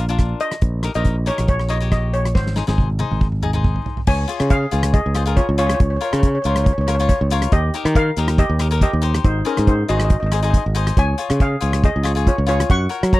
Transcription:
Already playing: A#1
0.09 D4 F4 A#4, closed hi-hat
0.19 kick, cross-stick, closed hi-hat
0.40 D#5, closed hi-hat
0.52 cross-stick, closed hi-hat
0.62 A#1, kick, closed hi-hat
0.83 D#4 G4 A#4, cross-stick, closed hi-hat
0.94 A#1 D#4 G4 A#4 D#5, closed hi-hat
1.05 kick, closed hi-hat
1.26 D#4 G4 A#4 C#5, closed hi-hat
1.38 A#1, cross-stick, closed hi-hat
1.48 C#5, kick, closed hi-hat
1.60 cross-stick
1.69 D#4 G4 C#5 D#5, closed hi-hat
1.80 D#4 G4 C#5, closed hi-hat
1.92 D#5, kick, cross-stick, closed hi-hat
2.14 C#5, closed hi-hat
2.25 cross-stick, closed hi-hat
2.35 G#1 C5, kick, snare
2.47 snare
2.56 D#4 G#4 C5, snare
2.67 G#1 D#4 G#4 C5, snare
2.78 kick, high tom
2.90 high tom
2.99 D#4 G#4 C5, high tom
3.11 G#1, mid tom
3.21 kick, mid tom
3.32 mid tom
3.43 D#4 G#4 D#5, mid tom
3.53 D#4 G#4 C5, mid tom
3.64 kick, mid tom
3.76 floor tom
3.86 floor tom
3.97 floor tom
4.07 C#2 C#5 G#5, kick, crash
4.28 F4 G#4 C#5, closed hi-hat
4.40 C#3, cross-stick, closed hi-hat
4.50 G#4 F5, kick, closed hi-hat
4.71 C#2 F4 G#4 C#5, closed hi-hat
4.83 cross-stick, closed hi-hat
4.94 G#4 D#5, kick, closed hi-hat
5.06 C#2
5.14 F4 G#4 C5, cross-stick, closed hi-hat
5.26 F4 G#4 A#4, closed hi-hat
5.37 F4 C#5, kick, closed hi-hat
5.49 C#2
5.58 F4 G#4 C#5, closed hi-hat
5.67 C#5, cross-stick, closed hi-hat
5.74 C#5
5.80 C#2 C#5, kick, closed hi-hat
5.90 C#5
5.96 C#5
6.01 F4 A#4 C#5, closed hi-hat
6.05 C#5
6.13 C#3 C#5, cross-stick, closed hi-hat
6.19 C#5, kick, closed hi-hat
6.27 C#5
6.35 C#5
6.42 C#2 F4 A#4 C#5, closed hi-hat
6.46 C5 C#5
6.56 C#5, cross-stick, closed hi-hat
6.64 C#5, kick, closed hi-hat
6.73 C#5
6.78 C#2 C#5
6.87 F4 A#4 C#5, cross-stick, closed hi-hat
6.95 C#5
6.99 F4 A#4 C#5, closed hi-hat
7.09 C#5, kick, closed hi-hat
7.21 C#2
7.30 F4 A#4 C#5, closed hi-hat
7.42 cross-stick, closed hi-hat
7.52 D#2 G4 D#5, kick, closed hi-hat
7.74 D#4 G4 A#4, closed hi-hat
7.85 D#3, cross-stick, closed hi-hat
7.95 A#4 F5, kick, closed hi-hat
8.17 D#2 D#4 G4 A#4, closed hi-hat
8.28 cross-stick, closed hi-hat
8.38 G4 D#5, kick, closed hi-hat
8.49 D#2
8.59 D#4 G4 A#4, cross-stick, closed hi-hat
8.71 D#4 G4 A#4, closed hi-hat
8.81 G4 D#5, kick, closed hi-hat
8.93 D#2
9.02 D#4 G4 C5, closed hi-hat
9.14 cross-stick, closed hi-hat
9.24 G#1 D#4 C5, kick, closed hi-hat
9.45 C#4 D#4 G#4 A#4 C5, closed hi-hat
9.57 G#2, cross-stick, closed hi-hat
9.67 D#4 C5, kick, closed hi-hat
9.88 G#1 D#4 F#4 G#4 C5 D#5, closed hi-hat
9.97 D#5, cross-stick, closed hi-hat
10.05 D#5
10.10 D#5, kick, closed hi-hat
10.20 G#1 D#5
10.26 D#5
10.31 D#4 G#4 C5 D#5, cross-stick, closed hi-hat
10.43 D#4 G#4 C5 D#5, closed hi-hat
10.50 D#5, kick, closed hi-hat
10.58 D#5
10.66 G#1
10.75 D#4 G#4 C5, closed hi-hat
10.87 cross-stick, closed hi-hat
10.97 C#2 C#5 G#5, kick, closed hi-hat
11.18 F4 G#4 C#5, closed hi-hat
11.30 C#3, cross-stick, closed hi-hat
11.40 G#4 F5, kick, closed hi-hat
11.61 C#2 F4 G#4 C#5, closed hi-hat
11.73 cross-stick, closed hi-hat
11.84 G#4 D#5, kick, closed hi-hat
11.96 C#2
12.03 F4 G#4 C#5, cross-stick, closed hi-hat
12.15 F4 G#4 C#5, closed hi-hat
12.27 F4 C#5, kick, closed hi-hat
12.38 C#2
12.46 F4 G#4 C#5, closed hi-hat
12.60 cross-stick, closed hi-hat
12.70 F#2 F#5 C#6, kick, closed hi-hat
12.89 F#4 A#4 C#5, closed hi-hat
13.03 F#3, cross-stick, closed hi-hat
13.13 C#5 A#5, kick, closed hi-hat

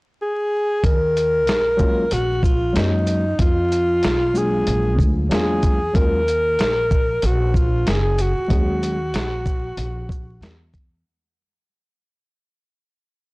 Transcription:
0.22 G#4
0.84 D#2 A#4, kick, closed hi-hat
1.17 closed hi-hat, shaker
1.47 A#1, snare, closed hi-hat
1.77 F#3 G#3 A#3 C#4 F4, kick, shaker
2.11 A#1 F#4, closed hi-hat
2.43 F4, kick, shaker
2.73 F#2 F#3 G#3 A#3 C#4 F#4, snare, closed hi-hat
2.77 D#4
3.07 closed hi-hat, shaker
3.39 F2 F4, kick, closed hi-hat
3.72 closed hi-hat, shaker
4.03 B1, snare, closed hi-hat
4.34 F#3 G#3 A#3 D4 F4, shaker
4.38 G#4
4.67 A#1, closed hi-hat
4.99 D2, kick, shaker
5.29 E2 F#3 G#3 A#3 D4 F4, snare, closed hi-hat
5.33 G#4
5.63 kick, closed hi-hat, shaker
5.94 D#2 F#3 G#3 A#3 C#4 F4 A#4, kick, closed hi-hat
6.28 closed hi-hat, shaker
6.59 A#1, snare, closed hi-hat
6.91 kick, shaker
7.22 A#1 F#4, closed hi-hat
7.54 F4, kick, shaker
7.86 F#1 G#4, snare, closed hi-hat
8.18 F#4, closed hi-hat, shaker
8.39 muted upright bass stroke
8.48 D#2 F#3 G#3 A#3 C#4 G#4, kick, closed hi-hat
8.83 closed hi-hat, shaker
9.14 A#1, snare, closed hi-hat
9.46 kick, shaker
9.77 A#1, closed hi-hat
10.09 kick, shaker
10.41 E2, snare, closed hi-hat
10.74 kick, closed hi-hat, shaker

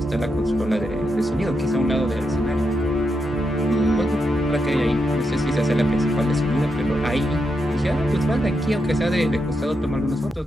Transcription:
Already playing: D2 D3 A3 F4 D5
9.46 D2 D3 A3

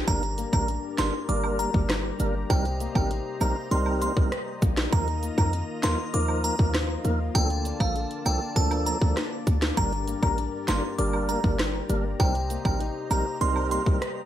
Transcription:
Already playing: D3 A3 D4 G4
0.07 G1 G2 G3 A#3 D4 G4 A#4 D5 A#5, kick, closed hi-hat, high woodblock
0.23 closed hi-hat
0.38 A#3, closed hi-hat, cabasa
0.53 A1 G3 A#3 D4 A#4 A#5, kick, high woodblock
0.68 D4, closed hi-hat
0.98 G1 G3 A#3 D4 A#4 C6, cross-stick, snare, closed hi-hat, cabasa, high woodblock
1.29 G1 G3 A#3 D4 A#4 D6, closed hi-hat
1.44 high woodblock
1.59 A#3 A#5, closed hi-hat, cabasa
1.74 G1 G3 A#3 D4 A#4, kick
1.90 G3, cross-stick, snare, closed hi-hat
2.20 G1 G3 A#3 D4 A#4, closed hi-hat, cabasa
2.50 C2 C3 G3 C4 D#4 A#4 C5 D#5 G5, kick, closed hi-hat, high woodblock
2.65 closed hi-hat
2.80 A#3, closed hi-hat, cabasa
2.95 A1 G3 C4 D#4 A#4 G5, kick, high woodblock
3.11 D#4, closed hi-hat
3.41 A#1 G3 A#3 C4 D#4 A#4 A#5, closed hi-hat, cabasa, high woodblock
3.71 C2 G3 C4 D#4 A#4 C6, closed hi-hat
3.86 high woodblock
4.02 A#3 C6, closed hi-hat, cabasa
4.17 C2 G3 C4 D#4 A#4, kick
4.32 G3, cross-stick, closed hi-hat
4.62 A#1 A#3, kick, closed hi-hat, cabasa
4.77 cross-stick, snare
4.92 D#2 D#3 F3 A#3 D#4 F4 A#4 A#5, kick, closed hi-hat, high woodblock
5.08 closed hi-hat
5.23 A#3, closed hi-hat, cabasa
5.38 F2 F3 A#3 D#4 A#4 A#5, kick, high woodblock
5.53 D#4, closed hi-hat
5.83 D#2 F3 A#3 D#4 A#4 C6, cross-stick, snare, closed hi-hat, cabasa, high woodblock
6.13 D#2 F3 A#3 D#4 A#4 D6, closed hi-hat
6.28 high woodblock
6.44 A#3 A#5, closed hi-hat, cabasa
6.59 D#2 F3 A#3 D#4 A#4, kick
6.74 F3, cross-stick, snare, closed hi-hat
7.04 D#2 F3 A#3 D#4 A#4, closed hi-hat, cabasa
7.35 D2 D3 F3 A#3 D4 A4 D5 G5 A5, kick, closed hi-hat, high woodblock
7.50 closed hi-hat
7.65 D4, closed hi-hat, cabasa
7.80 A#1 F3 A#3 D4 A4 F5, kick, high woodblock
7.96 A4, closed hi-hat
8.11 closed hi-hat
8.26 C2 F3 A#3 D4 A4 G5, closed hi-hat, cabasa, high woodblock
8.56 D2 F3 A#3 D4 A4 A5, kick, closed hi-hat
8.71 closed hi-hat, high woodblock
8.86 D4 A#5, closed hi-hat, cabasa
9.01 D2 F3 A#3 D4 A4, kick
9.17 A#3, cross-stick, snare, closed hi-hat
9.47 D2 D4, kick, closed hi-hat, cabasa
9.62 cross-stick, snare
9.77 G1 G2 G3 A#3 D4 G4 A#4 A#5, kick, closed hi-hat, high woodblock
9.93 closed hi-hat
10.08 A#3, closed hi-hat, cabasa
10.23 A1 G3 A#3 D4 A#4 A#5, kick, high woodblock
10.38 D4, closed hi-hat
10.68 G1 G3 A#3 D4 A#4 C6, cross-stick, snare, closed hi-hat, cabasa, high woodblock
10.98 G1 G3 A#3 D4 A#4 D6, closed hi-hat
11.13 high woodblock
11.29 A#3 A#5, closed hi-hat, cabasa
11.44 G1 G3 A#3 D4 A#4, kick
11.59 G3, cross-stick, snare, closed hi-hat
11.89 G1 G3 A#3 D4 A#4, closed hi-hat, cabasa
12.20 C2 C3 G3 C4 D#4 G4 A#4 C5 D#5 G5, kick, closed hi-hat, high woodblock
12.35 closed hi-hat
12.50 A#3, closed hi-hat, cabasa
12.65 A1 G3 C4 D#4 A#4 G5, kick, high woodblock
12.80 D#4, closed hi-hat
13.10 A#1 G3 A#3 C4 D#4 A#4 A#5, closed hi-hat, cabasa, high woodblock
13.41 C2 G3 C4 D#4 A#4 C6, closed hi-hat
13.56 high woodblock
13.71 A#3 C6, closed hi-hat, cabasa
13.86 C2 G3 C4 D#4 A#4, kick
14.02 G3, cross-stick, closed hi-hat

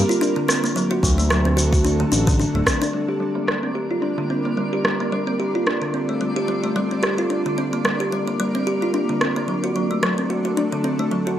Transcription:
Already playing: G3 A#3 A#4
0.09 F4, shaker
0.21 D4, shaker
0.36 D3
0.48 C4, cross-stick, shaker
0.64 A#3, shaker
0.76 F#3 A3 D4 A4, shaker
0.91 F#4
1.03 D2 F#3, kick, shaker
1.18 A3, shaker
1.30 F#3, cross-stick, shaker
1.45 C4
1.57 F#4, shaker
1.73 F#4, kick, shaker
1.85 D4, shaker
2.00 D3
2.12 A1 D4, shaker
2.27 D3, kick, shaker
2.40 D4, shaker
2.54 D1 A3
2.66 C4, kick, cross-stick, shaker
2.82 D4, shaker
2.93 G3 A#3 D4 A#4 D5
3.08 G4
3.20 G3
3.35 A#3
3.48 G3, cross-stick
3.63 C4
3.75 G4
3.91 F4
4.02 D4
4.18 D3
4.30 C4
4.45 A#3
4.57 G3
4.73 G4
4.85 G3, cross-stick
5.00 A#3
5.12 G3 C4 F4 A4
5.27 C4
5.40 G4
5.55 F4
5.67 D4, cross-stick
5.82 D3
5.94 C4
6.09 A3
6.21 G3
6.36 G4
6.48 G3
6.64 A3
6.76 G3
6.91 C4
7.03 G4, cross-stick
7.18 F4
7.30 G3 A#3 D4 A#4
7.46 D3
7.58 C4
7.73 A#3
7.85 G3, cross-stick
8.00 G4
8.12 G3
8.28 A#3
8.40 G3
8.55 C4
8.67 G4
8.82 F4
8.94 D4
9.09 D3
9.21 C4, cross-stick
9.36 A#3
9.48 F#3 A3 D4 A4
9.64 F#4
9.76 F#3
9.91 A3
10.03 F#3, cross-stick
10.18 C4
10.30 F#4
10.45 F#4
10.57 D4
10.72 D3
10.84 C4
10.99 A3
11.11 F#3
11.27 F#4

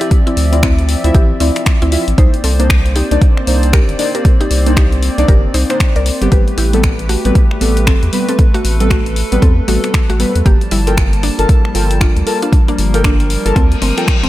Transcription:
Already playing: F3 C4 D5 E5
0.01 E4 G4, closed hi-hat
0.11 kick, closed hi-hat
0.27 C4 E4, closed hi-hat
0.37 D2, open hi-hat
0.52 C4 E4 F4 D5, closed hi-hat
0.63 C4 E4, finger snap, kick, closed hi-hat
0.79 closed hi-hat
0.89 open hi-hat
1.04 D2 C4 E4 F4 E5, closed hi-hat
1.15 A1 E4 G4, kick, closed hi-hat
1.40 D2 C4 E4 F4 D5, open hi-hat
1.56 finger snap, closed hi-hat
1.66 finger snap, kick, closed hi-hat
1.82 D2 C4 E4, closed hi-hat
1.92 C4 E4 F4 E5, open hi-hat
2.08 A1, closed hi-hat
2.18 C2 A#3 C4 D#4 C5 D5, kick, closed hi-hat
2.34 closed hi-hat
2.44 C2 C4 A4, open hi-hat
2.59 A#3 D4 D#4 C5, closed hi-hat
2.70 finger snap, kick, closed hi-hat
2.86 closed hi-hat
2.96 D#4 G4, open hi-hat
3.11 C2 A#3 D4 D#4 D5, closed hi-hat
3.22 kick, closed hi-hat
3.37 finger snap
3.47 C2 A#3 D4 D#4 C5, open hi-hat
3.63 closed hi-hat
3.73 G4 A#4, finger snap, kick, closed hi-hat
3.89 G1, closed hi-hat
3.99 A#3 D4 D#4 D5, open hi-hat
4.15 G4 A#4, closed hi-hat
4.25 kick, closed hi-hat
4.41 D#4 G4, closed hi-hat
4.51 C2, open hi-hat
4.66 A#3 D4 D#4 C5, closed hi-hat
4.77 D#4 G4, finger snap, kick, closed hi-hat
4.92 closed hi-hat
5.03 open hi-hat
5.18 C2 A#3 D4 D#4 D5, closed hi-hat
5.28 G1 G4 A#4, kick, closed hi-hat
5.54 C2 D#4 C5, open hi-hat
5.69 A#3 D4 D#4 C5, finger snap, closed hi-hat
5.80 finger snap, kick, closed hi-hat
5.96 C2 A#4 D5, closed hi-hat
6.06 open hi-hat
6.21 G1 G3 B3 C4 G4, closed hi-hat
6.32 A1 A3 G4 B4, kick, closed hi-hat
6.48 closed hi-hat
6.58 A1 E4 G4, open hi-hat
6.73 G3 B3 C4 A4, closed hi-hat
6.83 finger snap, kick, closed hi-hat
6.99 closed hi-hat
7.09 A3 F#4, open hi-hat
7.25 A1 G3 B3 C4 B4, closed hi-hat
7.35 kick, closed hi-hat
7.51 finger snap
7.61 A1 G3 B3 C4 A4, open hi-hat
7.77 closed hi-hat
7.87 C4 A4, finger snap, kick, closed hi-hat
8.03 E2, closed hi-hat
8.12 G3 B3 C4 B4, open hi-hat
8.29 C4 A4, closed hi-hat
8.39 A4, kick, closed hi-hat
8.54 A3 F#4, closed hi-hat
8.65 A1, open hi-hat
8.80 G3 B3 C4 A4, closed hi-hat
8.90 A3 F#4, finger snap, kick, closed hi-hat
9.06 closed hi-hat
9.16 open hi-hat
9.32 A1 G3 B3 C4 B4, closed hi-hat
9.42 E2 C4 A4, kick, closed hi-hat
9.68 A1 G3 A3 B3 C4 F#4 A4, open hi-hat
9.84 finger snap, closed hi-hat
9.94 finger snap, kick, closed hi-hat
10.10 A1 A3 F#4, closed hi-hat
10.20 G3 B3 C4 B4, open hi-hat
10.36 E2, closed hi-hat
10.46 G1 F3 G3 A#3 G4 A5, kick, closed hi-hat
10.61 closed hi-hat
10.71 G1 G3 E4, open hi-hat
10.87 F4 A4 A#4 G5, closed hi-hat
10.97 finger snap, kick, closed hi-hat
11.13 closed hi-hat
11.23 A#3 D4, open hi-hat
11.38 G1 F4 A4 A#4 A5, closed hi-hat
11.49 kick, closed hi-hat
11.65 finger snap
11.74 G1 F4 A4 A#4 G5, open hi-hat
11.91 closed hi-hat
12.01 D4 F4, finger snap, kick, closed hi-hat
12.16 D2, closed hi-hat
12.26 F4 A4 A#4 A5, open hi-hat
12.42 D4 F4, closed hi-hat
12.52 A#4, kick, closed hi-hat
12.68 A#3 D4, closed hi-hat
12.78 G1, open hi-hat
12.94 F4 A4 A#4 G5, closed hi-hat
13.04 A#3 D4, finger snap, kick, closed hi-hat
13.20 closed hi-hat
13.30 open hi-hat
13.45 G1 F4 A4 A#4 A5, closed hi-hat
13.56 D2 A3 C4, kick, closed hi-hat, reverse cymbal
13.72 closed hi-hat
13.82 G1 A3 C4, open hi-hat
13.97 F4 A4 A#4 G5, finger snap, closed hi-hat
14.08 finger snap, kick, closed hi-hat
14.23 F1 A3 C4, closed hi-hat

